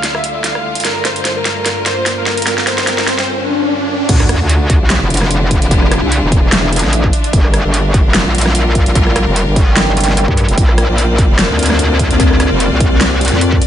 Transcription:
Already playing: D2 D3 E4 F4 D5, riser
0.03 snare, closed hi-hat
0.15 E5, cross-stick
0.24 closed hi-hat
0.44 F5, snare, closed hi-hat
0.55 cross-stick
0.75 closed hi-hat
0.80 closed hi-hat
0.85 G2 A#3 F4 A#4, snare, closed hi-hat
1.05 A#4 C5, snare, closed hi-hat
1.16 closed hi-hat
1.25 snare, closed hi-hat
1.36 A#4
1.45 snare, closed hi-hat
1.66 A#4, snare, closed hi-hat
1.86 C5, snare, closed hi-hat
2.00 G5
2.06 snare, closed hi-hat
2.17 A#4
2.26 snare
2.37 closed hi-hat
2.42 closed hi-hat
2.47 A#4, snare, closed hi-hat
2.58 snare
2.67 C5, snare, closed hi-hat
2.78 snare, closed hi-hat
2.87 A#4, snare, closed hi-hat
2.98 snare
3.08 C5, snare, closed hi-hat
3.19 snare
3.28 swell
4.09 D2 D3 D4 E4 F4, kick, closed hi-hat, crash, sub drop
4.20 cross-stick
4.29 cross-stick, closed hi-hat
4.40 D2
4.49 closed hi-hat
4.70 kick, closed hi-hat
4.81 C2
4.90 snare, clap, closed hi-hat
5.01 F1
5.10 closed hi-hat
5.14 E5, closed hi-hat
5.17 closed hi-hat
5.21 cross-stick, snare
5.31 closed hi-hat
5.51 kick, closed hi-hat
5.62 F1, closed hi-hat
5.71 kick, closed hi-hat
5.82 cross-stick
5.91 cross-stick, closed hi-hat
6.02 C2
6.12 closed hi-hat
6.23 E1
6.32 kick, closed hi-hat
6.52 snare, clap, closed hi-hat
6.73 closed hi-hat
6.76 closed hi-hat
6.79 closed hi-hat
6.84 A1, snare
6.93 closed hi-hat
7.04 kick
7.13 closed hi-hat
7.24 closed hi-hat
7.33 G1 G3 F4 A#4, kick, closed hi-hat
7.44 cross-stick
7.54 cross-stick, closed hi-hat
7.65 G1
7.74 closed hi-hat
7.94 kick, closed hi-hat
8.05 F1
8.09 A#4
8.14 snare, clap, closed hi-hat
8.26 A#1
8.35 closed hi-hat
8.38 closed hi-hat
8.41 closed hi-hat
8.46 G5, cross-stick, snare
8.55 closed hi-hat
8.75 kick, closed hi-hat
8.86 A#1, closed hi-hat
8.95 kick, closed hi-hat
9.07 cross-stick
9.16 cross-stick, closed hi-hat
9.27 F1
9.36 closed hi-hat
9.47 G1
9.56 kick, closed hi-hat
9.77 snare, clap, closed hi-hat
9.88 G1
9.97 closed hi-hat
10.01 closed hi-hat
10.04 closed hi-hat
10.08 snare
10.17 closed hi-hat
10.28 G2, kick
10.37 closed hi-hat
10.48 F1, closed hi-hat
10.58 A#1 A#3 C4 F4 C5 D5, kick, closed hi-hat
10.69 cross-stick
10.78 cross-stick, closed hi-hat
10.89 A#1
10.98 closed hi-hat
11.18 kick, closed hi-hat
11.30 F1
11.39 snare, clap, closed hi-hat
11.50 D2
11.59 closed hi-hat
11.63 closed hi-hat
11.66 closed hi-hat
11.70 cross-stick, snare
11.74 D5
11.79 closed hi-hat
11.99 kick, closed hi-hat
12.11 D2, closed hi-hat
12.20 kick, closed hi-hat
12.31 cross-stick
12.40 cross-stick, closed hi-hat
12.51 F1
12.60 closed hi-hat
12.71 C2
12.80 kick, closed hi-hat
13.01 snare, clap, closed hi-hat
13.21 closed hi-hat
13.25 closed hi-hat
13.28 closed hi-hat
13.32 F2, snare
13.41 closed hi-hat
13.52 kick
13.62 closed hi-hat

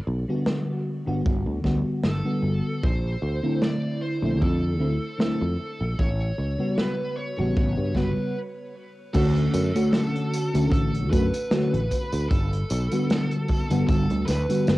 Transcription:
0.07 B1
0.28 D3 G3 B3 F#4
0.46 snare
1.06 G1 D3 G3 B3 F#4
1.26 G1, kick
1.46 D2
1.64 D2 D3 G3 B3 F#4, kick, snare
1.86 muted fretless electric bass stroke
2.04 G1 A4, snare
2.24 D3 G3 B3 F#4
2.42 G1
2.83 A#1 C5, kick
3.22 D2
3.42 D3 A3 C4 E4
3.62 D5, snare
4.02 C5
4.21 A#1 D3 A3 C4 E4
4.41 F2 A4, kick
4.79 D2 D3 A3 C4 E4
5.18 D3 A3 C4 E4 A4, snare
5.41 F2
5.80 A#1
5.99 A1 C#5, kick
6.38 C#2
6.58 C#3 G3 B3 F#4
6.78 B4, snare
7.17 C#5
7.37 A1 C#3 G3 B3 F#4
7.57 A1, kick
7.78 G2
7.94 G1 C#3 G3 B3 F#4 B4, kick, snare
8.17 muted fretless electric bass stroke
9.14 D2 D3 A3 C#4 F#4 A4, kick, closed hi-hat, crash, tambourine
9.36 closed hi-hat
9.54 F#2, closed hi-hat, tambourine
9.74 D3 A3 C#4 F#4, closed hi-hat, tambourine
9.93 snare, closed hi-hat, tambourine
10.16 closed hi-hat
10.34 closed hi-hat, tambourine
10.53 D2 D3 A3 C#4 F#4, closed hi-hat, tambourine
10.71 A1 A4, kick, closed hi-hat, tambourine
10.94 closed hi-hat
11.11 F#2 D3 A3 C#4 F#4 B4, kick, closed hi-hat, tambourine
11.34 closed hi-hat, tambourine
11.51 D3 A3 C#4 F#4, snare, closed hi-hat, tambourine
11.73 A1, closed hi-hat
11.91 kick, closed hi-hat, tambourine
12.12 D2, closed hi-hat, tambourine
12.29 G1 A4, kick, closed hi-hat, tambourine
12.53 closed hi-hat
12.70 B1, closed hi-hat, tambourine
12.91 D3 G3 B3 F#4, closed hi-hat, tambourine
13.10 snare, closed hi-hat, tambourine
13.31 closed hi-hat
13.48 kick, closed hi-hat, tambourine
13.70 G1 D3 G3 B3 F#4, closed hi-hat, tambourine
13.87 G1 A4, kick, closed hi-hat, tambourine
14.10 D2, closed hi-hat
14.26 D2 B4, snare, closed hi-hat, tambourine
14.49 D3 G3 B3 F#4, closed hi-hat, tambourine
14.67 G1, snare, closed hi-hat, tambourine

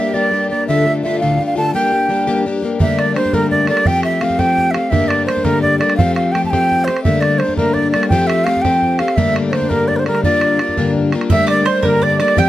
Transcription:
Already playing: G2 G3 E5
0.00 A#3 D4 G4
0.09 E5
0.14 G3 A#3 D4 G4 D5
0.31 G3 A#3 D4 G4
0.50 A#3 D4 G4 D5
0.68 D2 A2 D3 A3 D4 F4 E5
0.85 D3 A3 D4 F4
1.03 D3 A3 D4 F4 E5
1.20 A2 D3 A3 D4 F4 F5
1.24 D2
1.39 D3 A3 D4 F4
1.46 F5
1.55 D3 A3 D4 F4 A5
1.74 G3 A#3 D4 G4 G5
1.92 A#3 D4 G4
2.09 G3 A#3 D4 G4
2.27 G3 A#3 D4 G4
2.45 G3 A#3 D4 G4
2.62 A#3 D4 G4
2.79 G2 D3 G3 A3 A#3 D4 E5, bodhran
2.99 D5, bodhran
3.14 G3 A3 A#3 D4 C5, bodhran
3.25 bodhran
3.33 G2 D3 G3 A3 A#3 D4 A#4, bodhran
3.50 D5, bodhran
3.67 G3 A3 A#3 D4 D5, bodhran
3.77 bodhran
3.86 F3 A3 C4 G4 G5, bodhran
4.03 E5, bodhran
4.21 F3 A3 C4 G4 F5, bodhran
4.30 bodhran
4.39 F3 A3 C4 G4 G5, bodhran
4.58 bodhran
4.71 G4 E5 F5, bodhran
4.76 A3 C4
4.90 G2 D3 G3 A3 A#3 D4 E5, bodhran
5.08 D5, bodhran
5.26 G3 A3 A#3 D4 C5, bodhran
5.37 bodhran
5.44 G2 D3 G3 A3 A#3 D4 A#4, bodhran
5.62 D5, bodhran
5.79 A3 A#3 D4 D5, bodhran
5.83 G3
5.90 bodhran
5.97 F3 A3 C4 G4 F5, bodhran
6.15 F5, bodhran
6.32 F3 A3 C4 G5, bodhran
6.37 G4
6.44 A5, bodhran
6.51 F3 A3 C4 G4 G5, bodhran
6.71 bodhran
6.84 G4 C5, bodhran
6.89 A3 C4
6.97 bodhran
7.04 G2 D3 G3 A3 A#3 D4 E5, bodhran
7.21 D5, bodhran
7.38 G3 C5, bodhran
7.43 A3 A#3 D4
7.48 bodhran
7.57 G2 D3 G3 A3 A#3 D4 A#4, bodhran
7.74 D5, bodhran
7.91 A3 D4 D5, bodhran
7.96 G3 A#3
8.03 bodhran
8.08 F3 C4 G5, bodhran
8.13 A3 G4
8.27 E5, bodhran
8.44 F3 A3 C4 F5, bodhran
8.49 G4
8.57 bodhran
8.62 A3 G4 G5, bodhran
8.66 F3 C4
8.82 bodhran
8.99 A3 C4 G4 F5, bodhran
9.08 bodhran
9.16 G2 D3 G3 A3 A#3 D4 E5, bodhran
9.36 bodhran
9.49 G3 C5 D5
9.53 A3 A#3 D4, bodhran
9.62 bodhran
9.69 G2 D3 G3 A3 A#3 D4 A#4, bodhran
9.88 D5, bodhran
9.96 A#4 C5
10.06 G3 A3 A#3 D4 A#4, bodhran
10.15 bodhran
10.24 G2 D3 G3 A#3 D4 F4 D5, bodhran
10.41 bodhran
10.59 G3 A#3 D4 F4, bodhran
10.69 bodhran
10.77 G2 D3 G3 A#3 D4 F4, bodhran
10.95 bodhran
11.12 G3 A#3 D4 F4, bodhran
11.21 bodhran
11.30 G2 D3 G3 A3 A#3 D4 E5, bodhran
11.47 D5, bodhran
11.65 G3 A3 A#3 D4 C5, bodhran
11.82 G2 D3 G3 A3 A#3 D4 A#4, bodhran
12.02 D5, bodhran
12.20 G3 A3 A#3 D4 D5, bodhran
12.28 bodhran
12.36 F3 G3 A3 C4 G4 G5, bodhran

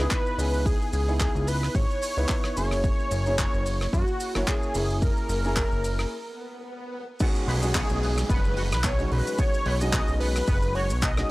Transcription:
0.00 B3 D#4 E4 B4, maracas
0.11 B4, kick, clap, maracas
0.26 maracas
0.38 C#2 B3 D#4 E4 G#4 B4, open hi-hat, maracas
0.54 maracas
0.66 G#4, kick, maracas
0.82 maracas
0.93 C#2 G#4, open hi-hat, maracas
1.08 B3 D#4 E4 G#4, maracas
1.19 B3 D#4 E4, kick, clap, maracas
1.35 C#2, maracas
1.47 B4, open hi-hat, maracas
1.63 cross-stick, maracas
1.75 G#1 C#5, kick, maracas
1.91 maracas
2.02 open hi-hat, maracas
2.17 C#2 B3 D#4 E4 B4, maracas
2.29 kick, clap, maracas
2.44 cross-stick, maracas
2.56 F#1 A#3 C#4 E4 G#4 C#5, open hi-hat, maracas
2.71 cross-stick, open hi-hat, maracas
2.84 kick, maracas
3.00 maracas
3.11 F#1, open hi-hat, maracas
3.26 A#3 C#4 E4 G#4, maracas
3.38 kick, clap, maracas
3.54 F#1, maracas
3.66 open hi-hat, maracas
3.81 cross-stick, maracas
3.93 F#2 F#4, kick, maracas
4.08 maracas
4.20 open hi-hat, maracas
4.35 F#1 A#3 C#4 E4 C#5, cross-stick, maracas
4.47 G#4, kick, clap, maracas
4.63 maracas
4.74 F#1 A#3 C#4 E4 G#4, open hi-hat, maracas
4.90 maracas
5.02 A#4, kick, maracas
5.17 maracas
5.29 F#1, open hi-hat, maracas
5.44 A#3 C#4 E4 G#4, maracas
5.56 kick, clap, maracas
5.72 F#1, maracas
5.84 open hi-hat, maracas
5.99 cross-stick, open hi-hat, maracas
6.11 swell
7.20 G#3 B3 C#4 D#4 F#4, kick, crash, downlifter, maracas
7.35 maracas
7.47 B1 G#4 B4, open hi-hat
7.62 G#3 C#4 D#4 F#4, maracas
7.74 G#3 B3 C#4 D#4 F#4, kick, clap, maracas
7.89 B1, maracas
8.02 B3, open hi-hat
8.18 cross-stick, maracas
8.29 F#1 B3 B4, kick, maracas
8.45 maracas
8.57 F#4 B4, open hi-hat
8.72 B1, cross-stick, maracas
8.84 B3 C#5, kick, clap, maracas
8.99 G#3 C#4 D#4 F#4, maracas
9.11 B1 B2 B4, open hi-hat
9.27 maracas
9.38 B3 C#5, kick, maracas
9.54 maracas
9.66 B1 B4, open hi-hat
9.81 G#3 C#4 D#4 F#4 D#5, maracas
9.93 G#3 B3 C#4 D#4, kick, clap, maracas
10.08 B1, maracas
10.20 B3 B4, open hi-hat
10.36 cross-stick, maracas
10.47 F#1 B3, kick, maracas
10.62 maracas
10.75 F#4 C#5, open hi-hat
10.90 B1, maracas
11.02 B3 D#5, kick, clap, maracas
11.17 G#3 C#4 D#4 F#4, cross-stick, maracas

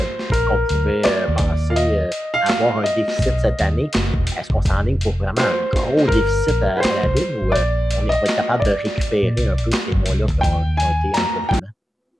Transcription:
Already playing: C5
0.19 snare
0.30 A#1 A#4, kick, closed hi-hat
0.69 D2, closed hi-hat
1.03 D5, muted fingered electric bass stroke, snare, clap, closed hi-hat
1.28 D#2
1.38 D#2, kick, closed hi-hat
1.70 F5
1.76 D#5, closed hi-hat
2.12 closed hi-hat
2.34 F5
2.46 snare, clap, closed hi-hat
2.84 D#5, closed hi-hat
3.08 snare
3.19 B1, kick, closed hi-hat
3.59 D#2, closed hi-hat
3.93 F#1, snare, clap, closed hi-hat
4.14 E1, kick
4.27 closed hi-hat
4.50 F#1, kick
4.65 F1, kick, closed hi-hat
5.01 closed hi-hat
5.37 C5, snare, clap, closed hi-hat
5.73 kick, snare, closed hi-hat
5.97 snare
6.08 G1 A#4, kick
6.12 closed hi-hat
6.48 A#1, closed hi-hat
6.77 B4 C5
6.83 muted fingered electric bass stroke, snare, clap, closed hi-hat
7.03 C2, kick
7.17 closed hi-hat
7.42 G#1
7.52 D5, closed hi-hat
7.56 A#1
7.91 closed hi-hat
8.09 D#5, closed hi-hat
8.26 snare, clap, closed hi-hat
8.60 D5, kick
8.65 closed hi-hat
8.85 snare, closed hi-hat
8.98 kick, closed hi-hat
9.23 A#2
9.37 C2, closed hi-hat
9.58 A#1, closed hi-hat
9.72 snare, clap, closed hi-hat
9.92 G1, kick
10.06 C2, closed hi-hat
10.28 D2, kick, closed hi-hat
10.41 D#2 G5, kick, closed hi-hat
10.77 G#5, closed hi-hat
11.14 A#5, snare, clap, closed hi-hat
11.49 G3 G5, kick
11.53 A#3 D4 D#4 F4, snare, closed hi-hat

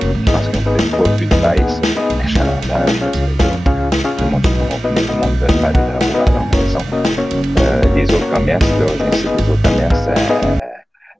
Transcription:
Already playing: C#4 F#4 A#4 C#5
0.01 F1, ride
0.15 A1
0.27 G#1 B3 D#4 G#4 B4 D#5, kick, snare, ride
0.53 G#1, snare, ride
0.66 B3 D#4 G#4 B4 D#5
0.79 D#2, snare, ride
0.93 B3 D#4 G#4 B4 D#5
1.05 G#2, ride
1.18 ride
1.31 F2 B3 D#4 G#4 B4 D#5, kick, snare, ride
1.44 ride
1.57 D#2 B3 D#4 G#4 B4 F#5, kick, ride
1.83 snare, ride
1.96 B3 D#4 G#4 B4 D#5
2.10 B1, ride
2.23 D2
2.35 C#2 C#4 F4 G#4 C#5 F5, kick, snare, ride
2.62 B1, snare, ride
2.75 C#4 F4 G#4 C#5 F5
2.87 snare, ride
3.01 C#4 F4 G#4 C#5 F5
3.13 C#2, ride
3.39 F2 C#4 F4 G#4 C#5 F5, kick, snare, ride
3.53 ride
3.66 C#2 C#4 F4 G#4 C#5 F5, kick, ride
3.92 snare, ride
4.04 C#4 F4 G#4 C#5 F5
4.18 B1, ride
4.31 C2
4.44 B1 B3 D#4 F#4 B4 D#5, kick, snare, ride
4.70 A#1, snare, ride
4.84 B3 D#4 F#4 B4 D#5
4.96 snare, ride
5.09 B3 D#4 F#4 B4 D#5
5.23 B1, ride
5.49 D#2 B3 D#4 F#4 B4 D#5, kick, snare, ride
5.62 ride
5.74 B1 B3 D#4 F#4 B4 D#5 F#5, kick, ride
6.01 F#5, snare, ride
6.14 B3 D#4 F#4 B4 D#5
6.27 A#1 G#5, kick, ride
6.40 G1
6.53 F#1 A#3 C#4 F#4 A#4 C#5, kick, snare, ride
6.79 F1, ride
6.92 A#3 C#4 F#4 A#4 D#5
7.05 snare, ride
7.18 A#3 C#4 F#4 A#4 C#5
7.31 F#1, ride
7.44 ride
7.56 A#1 A#3 C#4 F#4 A#4 C#5, kick, snare, ride
7.83 F#1 A#3 C#4 F#4 A#4 C#5, kick, ride
8.09 snare, ride
8.21 A#3 C#4 F#4 A#4 C#5
8.35 F1, ride
8.48 A1
8.61 G#1 B3 D#4 G#4 B4 D#5, kick, snare, ride
8.87 F#1, snare, ride
8.99 B3 D#4 G#4 B4 D#5
9.12 snare, ride
9.26 B3 D#4 G#4 B4 D#5
9.38 G#1, ride
9.64 B1 B3 D#4 G#4 B4 D#5, kick, snare, ride
9.78 ride
9.90 G#1 B3 D#4 G#4 B4 F5, kick, ride
10.16 snare, ride
10.29 B3 D#4 G#4 B4 D#5
10.42 F#1, ride
10.56 D2

